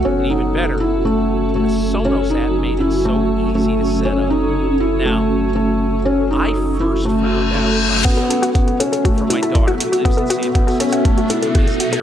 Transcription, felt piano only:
X:1
M:4/4
L:1/8
Q:1/4=120
K:F#dor
V:1 name="Felt piano"
C D2 E A,2 A,2 | C D2 E A,2 A,2 | C D2 E A,2 A,2 | C D2 E A,2 A,2 |
B,2 B, C A, E2 z | B,2 B, C A, E2 z |]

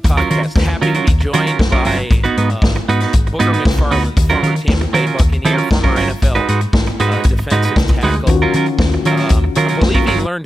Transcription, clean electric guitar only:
X:1
M:4/4
L:1/16
Q:1/4=117
K:Ebm
V:1 name="Clean electric guitar"
z [G,DFB] [G,DFB] z3 [G,DFB] [G,DFB] z2 [G,DFB] [G,DFB] z [G,DFB] [G,DFB] z | z [CEGc] [CEGc] z3 [CEGc] [CEGc] z2 [CEGc] [CEGc] z2 [CEGc] z | z [G,DFB] [G,DFB] z3 [G,DFB] [G,DFB] z2 [G,DFB] [G,DFB] z [G,DFB] [G,DFB] z | z [A,EGc] [A,EGc] z3 [A,EGc] [A,EGc] z2 [A,EGc] [A,EGc] z2 [A,EGc] z |
z [G,DFB] [G,DFB] z3 [G,DFB] [G,DFB] z2 [G,DFB] [G,DFB] z [G,DFB] [G,DFB] z |]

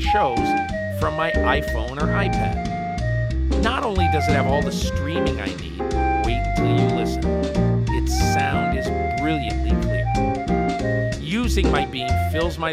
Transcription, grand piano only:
X:1
M:3/4
L:1/8
Q:"Swing" 1/4=184
K:Cm
V:1 name="Grand piano"
z2 [E,A,DF] z3 | z2 [A,DGB] z3 | [F,B,EA]4- [F,B,EA] z | z3 [A,_DGc] z2 |
z2 [F,B,EA]3 z | z [A,_DGc] z3 [CFGA]- | [CFGA]2 z2 [=E,=A,D^F] [=F,B,_EG]- | [F,B,EG] z [F,B,EG] z [F,B,EG] z |
z2 [F,B,EG] z [F,B,EF] z | [G,CFA] z4 [F,B,EF] | z2 [A,_DGc] z [F,B,EG] z | [A,_DGc] z4 [G,CFB] |
z6 |]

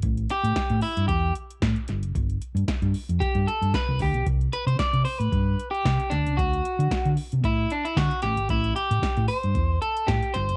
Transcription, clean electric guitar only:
X:1
M:4/4
L:1/16
Q:1/4=114
K:Ador
V:1 name="Clean electric guitar"
z2 G4 E2 G2 z6 | z8 G2 A2 B2 G2 | z2 B c d2 c B4 G3 D2 | F6 z2 E2 D E F2 G2 |
E2 G4 c4 A2 G2 c2 |]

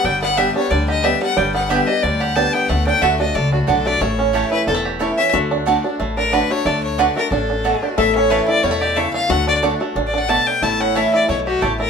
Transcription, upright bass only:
X:1
M:4/4
L:1/8
Q:"Swing" 1/4=181
K:D
V:1 name="Upright bass" clef=bass
G,,,4 D,,4 | G,,,4 D,,4 | D,,2 D,,2 C,,2 B,,,2 | A,,,4 E,,,4 |
D,,4 A,,,4 | D,,4 A,,,4 | A,,,4 E,,4 | D,,4 A,,,4 |
A,,,4 B,,,2 A,,,2 |]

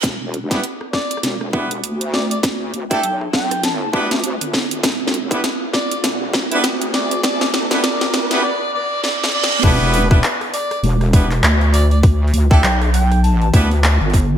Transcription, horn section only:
X:1
M:4/4
L:1/16
Q:"Swing 16ths" 1/4=100
K:Em
V:1 name="Horn section"
z3 [B,DEGB] z6 [B,DEGB] z4 z | z3 [A,DEGA] z6 [B,DEGB] z4 z | z3 [B,DEGB] z6 z [B,DEGB] z4 | z3 [B,DEGB] z3 [B,DEGB] z8 |
[B,DEGB]3 [B,DEGB] z6 [B,DEGB] z4 z | z3 [A,DEGA] z6 [B,DEGB] z4 z |]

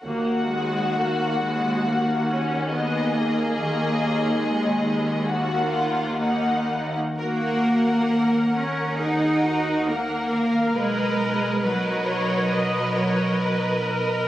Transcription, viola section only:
X:1
M:4/4
L:1/8
Q:1/4=68
K:Ebm
V:1 name="Viola section"
B, A, B, A, B, D C B,- | B,2 A,2 B,2 B,2 | G2 B2 A G B B- | B2 =B d ^d _d B ^A |]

